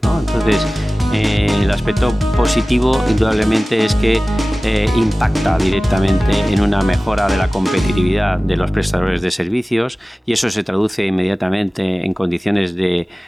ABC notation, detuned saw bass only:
X:1
M:4/4
L:1/16
Q:"Swing 16ths" 1/4=124
K:G#m
V:1 name="Detuned saw bass" clef=bass
G,,,4- G,,, z G,,,8 D,,, z | G,,,4- G,,, z G,,,4- G,,, B,,, B,,, z3 | G,,,4- G,,, z G,,,8 D,,, z | G,,,4- G,,, z G,,,4- G,,, B,,, B,,, z3 |
G,,,12 z4 | z16 |]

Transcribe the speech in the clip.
¿no? Entonces, eh, el aspecto positivo, indudablemente, es que impacta directamente en una mejora de la competitividad de los prestadores de servicios y eso se traduce inmediatamente en condiciones de